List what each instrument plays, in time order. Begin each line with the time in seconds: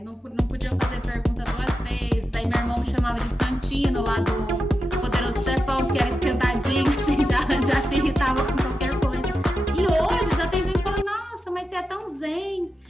0.39 kick, closed hi-hat
0.50 analog synth bass F#1, closed hi-hat
0.61 analog synth bass F#1, open hi-hat
0.71 analog synth bass F#2, closed hi-hat
0.82 kick, clap, closed hi-hat
0.93 analog synth bass F#1, closed hi-hat
1.04 analog synth bass F#1, open hi-hat
1.15 analog synth bass F#1, closed hi-hat
1.25 kick, closed hi-hat
1.36 analog synth bass F#1, closed hi-hat
1.47 analog synth bass F#1, clap, open hi-hat
1.58 analog synth bass F#1, closed hi-hat
1.69 kick, clap, closed hi-hat
1.79 analog synth bass A1, closed hi-hat
1.90 analog synth bass A1, open hi-hat
2.01 analog synth bass A1, closed hi-hat
2.12 kick, closed hi-hat
2.23 analog synth bass F#1, closed hi-hat
2.33 analog synth bass F#1, open hi-hat
2.44 analog synth bass F#2, closed hi-hat
2.55 kick, clap, closed hi-hat
2.66 analog synth bass C#2, closed hi-hat
2.76 analog synth bass C#2, open hi-hat
2.87 analog synth bass C#2, closed hi-hat
2.98 kick, closed hi-hat
3.09 analog synth bass F#1, closed hi-hat
3.20 analog synth bass F#1, clap, open hi-hat
3.30 analog synth bass F#1, closed hi-hat
3.41 kick, clap, closed hi-hat
3.52 analog synth bass F#1, closed hi-hat
3.63 analog synth bass F#1, open hi-hat
3.74 analog synth bass F#1, closed hi-hat
3.84 synth arpeggio sound F4, kick, closed hi-hat
3.95 analog synth bass F#1, synth arpeggio sound G#4, closed hi-hat
4.06 analog synth bass F#1, synth arpeggio sound G#4, open hi-hat
4.17 analog synth bass F#2, synth arpeggio sound F4, closed hi-hat
4.28 synth arpeggio sound F#4, kick, clap, closed hi-hat
4.38 analog synth bass F#1, closed hi-hat
4.49 analog synth bass F#1, synth arpeggio sound F4, open hi-hat
4.60 analog synth bass F#1, synth arpeggio sound G#4, closed hi-hat
4.71 synth arpeggio sound G#4, kick, closed hi-hat
4.81 analog synth bass F#1, synth arpeggio sound F4, closed hi-hat
4.92 analog synth bass F#1, synth arpeggio sound F#4, clap, open hi-hat
5.03 analog synth bass F#1, closed hi-hat
5.14 synth arpeggio sound F4, kick, clap, closed hi-hat
5.25 analog synth bass A1, synth arpeggio sound G#4, closed hi-hat
5.35 analog synth bass A1, synth arpeggio sound G#4, open hi-hat
5.46 analog synth bass A1, synth arpeggio sound F4, closed hi-hat
5.57 synth arpeggio sound F#4, kick, closed hi-hat
5.68 analog synth bass F#1, closed hi-hat
5.79 analog synth bass F#1, synth arpeggio sound F4, open hi-hat
5.89 analog synth bass F#2, synth arpeggio sound G#4, closed hi-hat
6.00 synth arpeggio sound G#4, kick, clap, closed hi-hat
6.11 analog synth bass C#2, synth arpeggio sound F4, closed hi-hat
6.22 analog synth bass C#2, synth arpeggio sound F#4, open hi-hat
6.33 analog synth bass C#2, closed hi-hat
6.43 synth arpeggio sound F4, kick, closed hi-hat
6.54 analog synth bass F#1, synth arpeggio sound G#4, closed hi-hat
6.65 analog synth bass F#2, synth arpeggio sound C#5, clap, open hi-hat
6.76 analog synth bass F#2, synth arpeggio sound F#4, closed hi-hat
6.87 synth arpeggio sound A4, kick, clap, closed hi-hat
6.97 analog synth bass G#1, synth arpeggio sound G#4, closed hi-hat
7.08 analog synth bass G#1, synth arpeggio sound F#4, open hi-hat
7.19 analog synth bass G#1, synth arpeggio sound F#4, closed hi-hat
7.30 synth arpeggio sound F#4, kick, closed hi-hat
7.40 analog synth bass F#1, closed hi-hat
7.51 analog synth bass F#1, synth arpeggio sound F4, cross-stick, open hi-hat
7.62 analog synth bass F#2, synth arpeggio sound G#4, closed hi-hat
7.73 synth arpeggio sound G#4, kick, cross-stick, clap, closed hi-hat
7.84 analog synth bass F#1, synth arpeggio sound F4, closed hi-hat
7.94 analog synth bass F#1, synth arpeggio sound F#4, cross-stick, open hi-hat
8.05 analog synth bass F#1, closed hi-hat
8.16 synth arpeggio sound F4, kick, closed hi-hat
8.27 analog synth bass F#1, synth arpeggio sound G#4, cross-stick, closed hi-hat
8.38 analog synth bass F#1, synth arpeggio sound G#4, clap, open hi-hat
8.48 analog synth bass F#1, synth arpeggio sound F4, cross-stick, closed hi-hat
8.59 synth arpeggio sound F#4, kick, clap, closed hi-hat
8.70 analog synth bass A1, cross-stick, closed hi-hat
8.81 analog synth bass A1, synth arpeggio sound F4, open hi-hat
8.92 analog synth bass A1, synth arpeggio sound G#4, closed hi-hat
9.02 synth arpeggio sound G#4, kick, cross-stick, closed hi-hat
9.13 analog synth bass F#1, synth arpeggio sound F4, closed hi-hat
9.24 analog synth bass F#1, synth arpeggio sound F#4, cross-stick, open hi-hat
9.35 analog synth bass F#2, closed hi-hat
9.46 synth arpeggio sound F4, kick, cross-stick, clap, closed hi-hat
9.56 analog synth bass C#2, synth arpeggio sound G#4, closed hi-hat
9.67 analog synth bass C#2, synth arpeggio sound G#4, open hi-hat
9.78 analog synth bass C#2, synth arpeggio sound F4, cross-stick, closed hi-hat
9.89 synth arpeggio sound F#4, kick, closed hi-hat
9.99 analog synth bass F#1, cross-stick, closed hi-hat
10.10 analog synth bass F#1, synth arpeggio sound F4, clap, open hi-hat
10.21 analog synth bass F#1, synth arpeggio sound G#4, cross-stick, closed hi-hat
10.32 synth arpeggio sound G#4, kick, clap, closed hi-hat
10.43 analog synth bass F#1, synth arpeggio sound F4, closed hi-hat
10.53 analog synth bass F#1, synth arpeggio sound F#4, cross-stick, open hi-hat
10.64 analog synth bass F#1, closed hi-hat
10.75 synth arpeggio sound F4, kick, cross-stick, closed hi-hat
10.86 analog synth bass F#1, synth arpeggio sound G#4, closed hi-hat
10.97 analog synth bass F#1, synth arpeggio sound G#4, cross-stick, open hi-hat